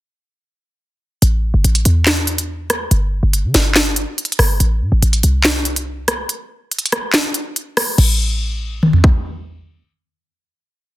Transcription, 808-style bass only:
1.22 A1
1.54 G1
1.64 A1
1.86 E2
2.91 G1
3.23 G1
3.44 D3
3.55 G1
4.39 G1
4.60 A1
4.81 A2
4.92 A1
5.02 A1
5.24 C2
7.98 A1

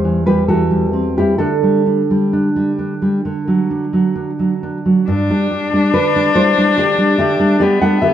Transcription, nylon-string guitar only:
Already playing: E2 G3 G4 C5
0.04 E3
0.26 G3 G4 B4
0.48 E3 F#4 A4
0.71 G3
0.93 C4
1.17 G3 E4 G4
1.38 D3 D4 A4
1.63 G3
1.86 D4
2.11 G3
2.33 D4
2.56 G3
2.79 D4
3.02 G3
3.25 D3
3.48 F#3
3.70 D4
3.93 F#3
4.15 D4
4.39 F#3
4.63 D4
4.86 F#3
5.08 G2
5.30 G3 D4
5.51 G3
5.73 G3 D4
5.94 D3 D4 B4
6.16 G3 D4
6.35 G3 E4 C5
6.57 G3 D4
6.78 D3 G4 D5
6.98 G3 D4
7.18 D3 G4 E5
7.39 G3 D4
7.60 G3 G4 D5
7.81 G3 D4 A4 F#5
8.02 D3 G4 E5

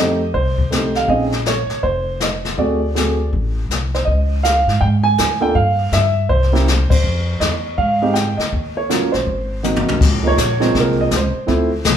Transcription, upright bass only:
Already playing: F2
0.34 C2
1.08 A#1
1.70 muted upright bass stroke
1.83 F1
2.58 D2
3.33 A1
3.69 C2
4.07 C#2
4.67 G#2
4.81 G#2
5.18 D2
5.55 G2
5.92 G2
6.29 C2
6.91 muted upright bass stroke
7.03 F2
7.40 E2
7.78 G#2
8.38 muted upright bass stroke
8.53 D#2
9.13 A#1
9.26 G#1
9.86 C2
10.00 C#2
10.38 A#1
10.74 C2
11.11 C#2
11.33 muted upright bass stroke
11.48 D2
11.86 C2

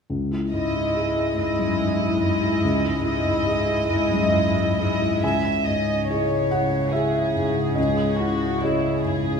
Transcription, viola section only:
0.53 G#3 E4
1.38 G#3 E4
2.22 G#3 E4
3.04 G#3 E4
3.88 G#3 E4
4.78 G#3 E4

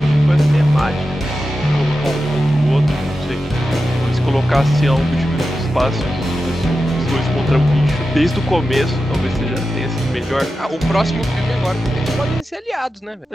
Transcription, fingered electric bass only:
Already playing: D1
0.79 F#1
1.21 B0
1.63 D1
2.88 F#1
3.50 B0
4.55 D1
4.97 E1
5.38 F#1
5.58 B0
5.80 A1
6.01 F#1
6.21 F1
6.64 E1
7.06 B0
7.47 D1
7.89 B0
9.14 F#1
9.35 A1
9.98 B0
10.81 E1
11.23 B0
11.65 A1
11.86 B0

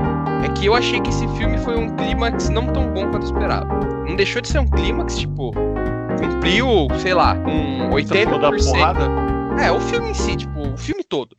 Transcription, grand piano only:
Already playing: D#2 G3 A#3
0.04 C#4 G4 A#4
0.26 A#3 C#4 G4
0.74 A#3 C#4 F4
0.95 G3 A#3 C#4 F4
1.43 F#3 C4 D#4
1.64 F#3 C4 D#4
1.98 D#3 F#3 A#3 C4 D#4
2.33 F#3 A#3 C4 F4
2.45 D#4
2.67 G3 A#3 D#4
3.01 A#3 C#4 F4
3.35 G3 A#3 C#4 F4 G4
3.70 G3 A#3 C#4 G4 G#4
3.83 C#4 G4 A#4
4.72 G3 A#3 C#4 F4
5.56 C4 D#4 G#4
5.76 C4 D#4 F#4
6.09 F#3 A#3 C4 D#4
6.23 C4 F4
6.42 F#3 A#3 C4 F4
6.90 C4 D#4 F#4
7.12 C4 D#4
7.45 D#3 F#3 B3 C4 D#4
7.79 F#3 B3 C4 D#4
7.92 D#4
8.14 F4
8.27 A#3 C#4 G4
8.48 C#4 G#4
8.95 C#4 G4 A#4
9.17 A#3 C#4 G4
9.50 G3 A#3 C#4 F4
9.64 A#3 C#4 G4
10.18 G3 A#3 C#4 F4

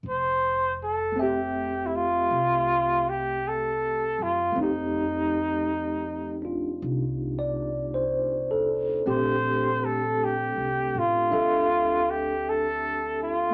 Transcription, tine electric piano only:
1.12 A3 C4
1.19 G4 E5
4.52 A3 C4
4.59 D#4 G4
6.42 D4 F4
7.39 D5
7.94 C5
8.51 A4
9.06 A3 C4 D4 G4
11.30 D4 A4 E5

